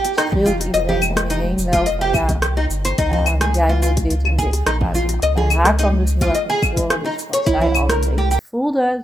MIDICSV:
0, 0, Header, 1, 4, 480
1, 0, Start_track
1, 0, Key_signature, -4, "minor"
1, 0, Tempo, 560748
1, 632, Time_signature, 4, 2, 24, 8
1, 7183, End_track
2, 0, Start_track
2, 0, Title_t, "Oud"
2, 0, Program_c, 0, 24
2, 0, Note_on_c, 0, 67, 104
2, 138, Note_off_c, 0, 67, 0
2, 151, Note_on_c, 0, 63, 81
2, 224, Note_off_c, 0, 63, 0
2, 390, Note_on_c, 0, 65, 71
2, 463, Note_off_c, 0, 65, 0
2, 631, Note_on_c, 0, 75, 83
2, 704, Note_off_c, 0, 75, 0
2, 760, Note_on_c, 0, 67, 74
2, 867, Note_off_c, 0, 67, 0
2, 1114, Note_on_c, 0, 63, 72
2, 1185, Note_off_c, 0, 63, 0
2, 1481, Note_on_c, 0, 65, 98
2, 1581, Note_off_c, 0, 65, 0
2, 1595, Note_on_c, 0, 75, 76
2, 1666, Note_off_c, 0, 75, 0
2, 1723, Note_on_c, 0, 67, 89
2, 1828, Note_off_c, 0, 67, 0
2, 2200, Note_on_c, 0, 63, 71
2, 2264, Note_off_c, 0, 63, 0
2, 2440, Note_on_c, 0, 72, 84
2, 2541, Note_off_c, 0, 72, 0
2, 2554, Note_on_c, 0, 63, 102
2, 2667, Note_off_c, 0, 63, 0
2, 2678, Note_on_c, 0, 63, 73
2, 2786, Note_off_c, 0, 63, 0
2, 2922, Note_on_c, 0, 68, 82
2, 3027, Note_off_c, 0, 68, 0
2, 3162, Note_on_c, 0, 65, 69
2, 3263, Note_off_c, 0, 65, 0
2, 3273, Note_on_c, 0, 65, 75
2, 3345, Note_off_c, 0, 65, 0
2, 3754, Note_on_c, 0, 68, 103
2, 3982, Note_off_c, 0, 68, 0
2, 3996, Note_on_c, 0, 63, 75
2, 4066, Note_off_c, 0, 63, 0
2, 4235, Note_on_c, 0, 65, 68
2, 4306, Note_off_c, 0, 65, 0
2, 4476, Note_on_c, 0, 75, 86
2, 4547, Note_off_c, 0, 75, 0
2, 4601, Note_on_c, 0, 68, 76
2, 4707, Note_off_c, 0, 68, 0
2, 4956, Note_on_c, 0, 63, 82
2, 5026, Note_off_c, 0, 63, 0
2, 5321, Note_on_c, 0, 65, 102
2, 5422, Note_off_c, 0, 65, 0
2, 5435, Note_on_c, 0, 75, 73
2, 5506, Note_off_c, 0, 75, 0
2, 5560, Note_on_c, 0, 68, 99
2, 5667, Note_off_c, 0, 68, 0
2, 6040, Note_on_c, 0, 63, 68
2, 6104, Note_off_c, 0, 63, 0
2, 6279, Note_on_c, 0, 73, 82
2, 6380, Note_off_c, 0, 73, 0
2, 6389, Note_on_c, 0, 64, 96
2, 6505, Note_off_c, 0, 64, 0
2, 6517, Note_on_c, 0, 64, 74
2, 6625, Note_off_c, 0, 64, 0
2, 6761, Note_on_c, 0, 70, 80
2, 6867, Note_off_c, 0, 70, 0
2, 7002, Note_on_c, 0, 67, 76
2, 7103, Note_off_c, 0, 67, 0
2, 7114, Note_on_c, 0, 67, 73
2, 7183, Note_off_c, 0, 67, 0
2, 7183, End_track
3, 0, Start_track
3, 0, Title_t, "Sub bass"
3, 0, Program_c, 1, 38
3, 392, Note_on_c, 1, 29, 87
3, 594, Note_off_c, 1, 29, 0
3, 633, Note_on_c, 1, 29, 100
3, 1321, Note_off_c, 1, 29, 0
3, 1353, Note_on_c, 1, 29, 102
3, 1828, Note_off_c, 1, 29, 0
3, 1833, Note_on_c, 1, 36, 99
3, 2281, Note_off_c, 1, 36, 0
3, 2311, Note_on_c, 1, 31, 94
3, 2513, Note_off_c, 1, 31, 0
3, 2556, Note_on_c, 1, 37, 101
3, 3483, Note_off_c, 1, 37, 0
3, 3513, Note_on_c, 1, 37, 109
3, 3961, Note_off_c, 1, 37, 0
3, 3993, Note_on_c, 1, 34, 81
3, 4441, Note_off_c, 1, 34, 0
3, 4473, Note_on_c, 1, 37, 100
3, 5402, Note_off_c, 1, 37, 0
3, 6393, Note_on_c, 1, 36, 100
3, 7183, Note_off_c, 1, 36, 0
3, 7183, End_track
4, 0, Start_track
4, 0, Title_t, "Drums"
4, 39, Note_on_c, 9, 46, 55
4, 42, Note_on_c, 9, 69, 43
4, 44, Note_on_c, 9, 60, 64
4, 125, Note_off_c, 9, 46, 0
4, 128, Note_off_c, 9, 69, 0
4, 129, Note_off_c, 9, 60, 0
4, 155, Note_on_c, 9, 37, 79
4, 155, Note_on_c, 9, 46, 45
4, 159, Note_on_c, 9, 69, 36
4, 241, Note_off_c, 9, 37, 0
4, 241, Note_off_c, 9, 46, 0
4, 244, Note_off_c, 9, 69, 0
4, 275, Note_on_c, 9, 64, 96
4, 280, Note_on_c, 9, 36, 115
4, 360, Note_off_c, 9, 64, 0
4, 366, Note_off_c, 9, 36, 0
4, 383, Note_on_c, 9, 64, 92
4, 397, Note_on_c, 9, 69, 81
4, 469, Note_off_c, 9, 64, 0
4, 483, Note_off_c, 9, 69, 0
4, 517, Note_on_c, 9, 60, 50
4, 521, Note_on_c, 9, 46, 54
4, 524, Note_on_c, 9, 69, 47
4, 602, Note_off_c, 9, 60, 0
4, 606, Note_off_c, 9, 46, 0
4, 609, Note_off_c, 9, 69, 0
4, 635, Note_on_c, 9, 46, 44
4, 638, Note_on_c, 9, 69, 37
4, 720, Note_off_c, 9, 46, 0
4, 724, Note_off_c, 9, 69, 0
4, 760, Note_on_c, 9, 64, 84
4, 846, Note_off_c, 9, 64, 0
4, 871, Note_on_c, 9, 75, 75
4, 874, Note_on_c, 9, 69, 76
4, 957, Note_off_c, 9, 75, 0
4, 960, Note_off_c, 9, 69, 0
4, 993, Note_on_c, 9, 63, 61
4, 996, Note_on_c, 9, 60, 59
4, 1000, Note_on_c, 9, 37, 75
4, 1000, Note_on_c, 9, 46, 51
4, 1003, Note_on_c, 9, 69, 46
4, 1079, Note_off_c, 9, 63, 0
4, 1082, Note_off_c, 9, 60, 0
4, 1085, Note_off_c, 9, 37, 0
4, 1085, Note_off_c, 9, 46, 0
4, 1089, Note_off_c, 9, 69, 0
4, 1113, Note_on_c, 9, 46, 43
4, 1116, Note_on_c, 9, 69, 36
4, 1199, Note_off_c, 9, 46, 0
4, 1202, Note_off_c, 9, 69, 0
4, 1232, Note_on_c, 9, 63, 56
4, 1318, Note_off_c, 9, 63, 0
4, 1356, Note_on_c, 9, 69, 85
4, 1442, Note_off_c, 9, 69, 0
4, 1474, Note_on_c, 9, 60, 64
4, 1477, Note_on_c, 9, 63, 61
4, 1480, Note_on_c, 9, 46, 56
4, 1481, Note_on_c, 9, 36, 96
4, 1483, Note_on_c, 9, 69, 50
4, 1559, Note_off_c, 9, 60, 0
4, 1563, Note_off_c, 9, 63, 0
4, 1566, Note_off_c, 9, 36, 0
4, 1566, Note_off_c, 9, 46, 0
4, 1569, Note_off_c, 9, 69, 0
4, 1592, Note_on_c, 9, 46, 40
4, 1596, Note_on_c, 9, 69, 36
4, 1678, Note_off_c, 9, 46, 0
4, 1681, Note_off_c, 9, 69, 0
4, 1825, Note_on_c, 9, 60, 49
4, 1832, Note_on_c, 9, 75, 59
4, 1834, Note_on_c, 9, 36, 105
4, 1835, Note_on_c, 9, 69, 81
4, 1911, Note_off_c, 9, 60, 0
4, 1918, Note_off_c, 9, 75, 0
4, 1920, Note_off_c, 9, 36, 0
4, 1921, Note_off_c, 9, 69, 0
4, 1956, Note_on_c, 9, 64, 87
4, 1958, Note_on_c, 9, 63, 38
4, 1959, Note_on_c, 9, 46, 49
4, 1959, Note_on_c, 9, 60, 66
4, 1961, Note_on_c, 9, 36, 64
4, 1962, Note_on_c, 9, 69, 42
4, 2041, Note_off_c, 9, 64, 0
4, 2044, Note_off_c, 9, 46, 0
4, 2044, Note_off_c, 9, 63, 0
4, 2045, Note_off_c, 9, 60, 0
4, 2047, Note_off_c, 9, 36, 0
4, 2048, Note_off_c, 9, 69, 0
4, 2073, Note_on_c, 9, 37, 73
4, 2073, Note_on_c, 9, 46, 44
4, 2076, Note_on_c, 9, 69, 34
4, 2159, Note_off_c, 9, 37, 0
4, 2159, Note_off_c, 9, 46, 0
4, 2162, Note_off_c, 9, 69, 0
4, 2201, Note_on_c, 9, 60, 69
4, 2286, Note_off_c, 9, 60, 0
4, 2315, Note_on_c, 9, 69, 79
4, 2400, Note_off_c, 9, 69, 0
4, 2437, Note_on_c, 9, 46, 47
4, 2440, Note_on_c, 9, 69, 43
4, 2523, Note_off_c, 9, 46, 0
4, 2526, Note_off_c, 9, 69, 0
4, 2552, Note_on_c, 9, 46, 46
4, 2554, Note_on_c, 9, 36, 114
4, 2555, Note_on_c, 9, 69, 35
4, 2638, Note_off_c, 9, 46, 0
4, 2640, Note_off_c, 9, 36, 0
4, 2641, Note_off_c, 9, 69, 0
4, 2668, Note_on_c, 9, 64, 99
4, 2754, Note_off_c, 9, 64, 0
4, 2790, Note_on_c, 9, 75, 76
4, 2794, Note_on_c, 9, 69, 77
4, 2876, Note_off_c, 9, 75, 0
4, 2879, Note_off_c, 9, 69, 0
4, 2913, Note_on_c, 9, 63, 61
4, 2919, Note_on_c, 9, 37, 73
4, 2919, Note_on_c, 9, 46, 51
4, 2919, Note_on_c, 9, 60, 65
4, 2922, Note_on_c, 9, 69, 43
4, 2998, Note_off_c, 9, 63, 0
4, 3004, Note_off_c, 9, 37, 0
4, 3004, Note_off_c, 9, 46, 0
4, 3005, Note_off_c, 9, 60, 0
4, 3007, Note_off_c, 9, 69, 0
4, 3033, Note_on_c, 9, 46, 44
4, 3036, Note_on_c, 9, 69, 36
4, 3118, Note_off_c, 9, 46, 0
4, 3121, Note_off_c, 9, 69, 0
4, 3154, Note_on_c, 9, 63, 60
4, 3240, Note_off_c, 9, 63, 0
4, 3275, Note_on_c, 9, 69, 85
4, 3361, Note_off_c, 9, 69, 0
4, 3396, Note_on_c, 9, 60, 55
4, 3397, Note_on_c, 9, 63, 53
4, 3399, Note_on_c, 9, 46, 58
4, 3401, Note_on_c, 9, 36, 88
4, 3402, Note_on_c, 9, 69, 49
4, 3482, Note_off_c, 9, 60, 0
4, 3482, Note_off_c, 9, 63, 0
4, 3484, Note_off_c, 9, 46, 0
4, 3486, Note_off_c, 9, 36, 0
4, 3488, Note_off_c, 9, 69, 0
4, 3513, Note_on_c, 9, 46, 41
4, 3516, Note_on_c, 9, 69, 32
4, 3599, Note_off_c, 9, 46, 0
4, 3602, Note_off_c, 9, 69, 0
4, 3636, Note_on_c, 9, 60, 49
4, 3640, Note_on_c, 9, 75, 62
4, 3722, Note_off_c, 9, 60, 0
4, 3725, Note_off_c, 9, 75, 0
4, 3753, Note_on_c, 9, 36, 57
4, 3757, Note_on_c, 9, 69, 78
4, 3839, Note_off_c, 9, 36, 0
4, 3843, Note_off_c, 9, 69, 0
4, 3880, Note_on_c, 9, 46, 50
4, 3881, Note_on_c, 9, 60, 63
4, 3883, Note_on_c, 9, 69, 43
4, 3966, Note_off_c, 9, 46, 0
4, 3966, Note_off_c, 9, 60, 0
4, 3969, Note_off_c, 9, 69, 0
4, 3993, Note_on_c, 9, 37, 75
4, 3993, Note_on_c, 9, 46, 41
4, 3996, Note_on_c, 9, 69, 33
4, 4079, Note_off_c, 9, 37, 0
4, 4079, Note_off_c, 9, 46, 0
4, 4082, Note_off_c, 9, 69, 0
4, 4115, Note_on_c, 9, 64, 86
4, 4120, Note_on_c, 9, 36, 106
4, 4201, Note_off_c, 9, 64, 0
4, 4206, Note_off_c, 9, 36, 0
4, 4230, Note_on_c, 9, 64, 89
4, 4234, Note_on_c, 9, 69, 79
4, 4315, Note_off_c, 9, 64, 0
4, 4320, Note_off_c, 9, 69, 0
4, 4355, Note_on_c, 9, 60, 48
4, 4356, Note_on_c, 9, 46, 48
4, 4359, Note_on_c, 9, 69, 44
4, 4440, Note_off_c, 9, 60, 0
4, 4442, Note_off_c, 9, 46, 0
4, 4445, Note_off_c, 9, 69, 0
4, 4471, Note_on_c, 9, 46, 47
4, 4474, Note_on_c, 9, 69, 36
4, 4557, Note_off_c, 9, 46, 0
4, 4560, Note_off_c, 9, 69, 0
4, 4593, Note_on_c, 9, 64, 80
4, 4679, Note_off_c, 9, 64, 0
4, 4710, Note_on_c, 9, 75, 79
4, 4713, Note_on_c, 9, 69, 78
4, 4796, Note_off_c, 9, 75, 0
4, 4799, Note_off_c, 9, 69, 0
4, 4830, Note_on_c, 9, 63, 63
4, 4836, Note_on_c, 9, 60, 69
4, 4839, Note_on_c, 9, 37, 68
4, 4839, Note_on_c, 9, 46, 53
4, 4843, Note_on_c, 9, 69, 43
4, 4916, Note_off_c, 9, 63, 0
4, 4921, Note_off_c, 9, 60, 0
4, 4925, Note_off_c, 9, 37, 0
4, 4925, Note_off_c, 9, 46, 0
4, 4928, Note_off_c, 9, 69, 0
4, 4953, Note_on_c, 9, 46, 48
4, 4956, Note_on_c, 9, 69, 35
4, 5039, Note_off_c, 9, 46, 0
4, 5042, Note_off_c, 9, 69, 0
4, 5078, Note_on_c, 9, 63, 62
4, 5164, Note_off_c, 9, 63, 0
4, 5197, Note_on_c, 9, 69, 78
4, 5283, Note_off_c, 9, 69, 0
4, 5312, Note_on_c, 9, 63, 59
4, 5315, Note_on_c, 9, 60, 59
4, 5317, Note_on_c, 9, 46, 59
4, 5318, Note_on_c, 9, 36, 95
4, 5321, Note_on_c, 9, 69, 45
4, 5398, Note_off_c, 9, 63, 0
4, 5401, Note_off_c, 9, 60, 0
4, 5403, Note_off_c, 9, 46, 0
4, 5404, Note_off_c, 9, 36, 0
4, 5406, Note_off_c, 9, 69, 0
4, 5431, Note_on_c, 9, 46, 41
4, 5435, Note_on_c, 9, 69, 32
4, 5517, Note_off_c, 9, 46, 0
4, 5520, Note_off_c, 9, 69, 0
4, 5668, Note_on_c, 9, 60, 49
4, 5671, Note_on_c, 9, 75, 68
4, 5672, Note_on_c, 9, 36, 94
4, 5674, Note_on_c, 9, 69, 78
4, 5753, Note_off_c, 9, 60, 0
4, 5757, Note_off_c, 9, 36, 0
4, 5757, Note_off_c, 9, 75, 0
4, 5760, Note_off_c, 9, 69, 0
4, 5790, Note_on_c, 9, 64, 85
4, 5791, Note_on_c, 9, 63, 36
4, 5794, Note_on_c, 9, 60, 59
4, 5797, Note_on_c, 9, 46, 54
4, 5798, Note_on_c, 9, 36, 62
4, 5800, Note_on_c, 9, 69, 38
4, 5876, Note_off_c, 9, 64, 0
4, 5877, Note_off_c, 9, 63, 0
4, 5879, Note_off_c, 9, 60, 0
4, 5883, Note_off_c, 9, 36, 0
4, 5883, Note_off_c, 9, 46, 0
4, 5886, Note_off_c, 9, 69, 0
4, 5909, Note_on_c, 9, 37, 74
4, 5909, Note_on_c, 9, 46, 46
4, 5912, Note_on_c, 9, 69, 33
4, 5995, Note_off_c, 9, 37, 0
4, 5995, Note_off_c, 9, 46, 0
4, 5998, Note_off_c, 9, 69, 0
4, 6031, Note_on_c, 9, 60, 69
4, 6116, Note_off_c, 9, 60, 0
4, 6151, Note_on_c, 9, 69, 76
4, 6237, Note_off_c, 9, 69, 0
4, 6277, Note_on_c, 9, 46, 54
4, 6280, Note_on_c, 9, 69, 40
4, 6362, Note_off_c, 9, 46, 0
4, 6366, Note_off_c, 9, 69, 0
4, 6391, Note_on_c, 9, 36, 114
4, 6391, Note_on_c, 9, 46, 45
4, 6394, Note_on_c, 9, 69, 33
4, 6476, Note_off_c, 9, 46, 0
4, 6477, Note_off_c, 9, 36, 0
4, 6480, Note_off_c, 9, 69, 0
4, 6509, Note_on_c, 9, 64, 80
4, 6594, Note_off_c, 9, 64, 0
4, 6630, Note_on_c, 9, 75, 82
4, 6634, Note_on_c, 9, 69, 73
4, 6716, Note_off_c, 9, 75, 0
4, 6719, Note_off_c, 9, 69, 0
4, 6752, Note_on_c, 9, 63, 60
4, 6758, Note_on_c, 9, 37, 71
4, 6758, Note_on_c, 9, 46, 54
4, 6759, Note_on_c, 9, 60, 72
4, 6762, Note_on_c, 9, 69, 40
4, 6838, Note_off_c, 9, 63, 0
4, 6844, Note_off_c, 9, 37, 0
4, 6844, Note_off_c, 9, 46, 0
4, 6844, Note_off_c, 9, 60, 0
4, 6847, Note_off_c, 9, 69, 0
4, 6870, Note_on_c, 9, 46, 49
4, 6874, Note_on_c, 9, 69, 32
4, 6956, Note_off_c, 9, 46, 0
4, 6959, Note_off_c, 9, 69, 0
4, 6994, Note_on_c, 9, 63, 67
4, 7080, Note_off_c, 9, 63, 0
4, 7114, Note_on_c, 9, 69, 77
4, 7183, Note_off_c, 9, 69, 0
4, 7183, End_track
0, 0, End_of_file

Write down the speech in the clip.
schreeuwt iedereen om je heen wel van ja, Um, jij moet dit en dit gebruiken. Nou, bij haar kwam dus heel erg naar voren, dus wat zij al een beetje voelde.